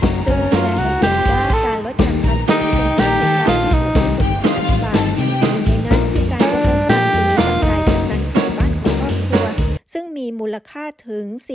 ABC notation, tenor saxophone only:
X:1
M:4/4
L:1/8
Q:1/4=123
K:Eblyd
V:1 name="Tenor saxophone"
z _D F _G =G2 A z | z2 E2 G2 F E- | E z6 z | z2 D2 G2 F E- |
E z6 z |]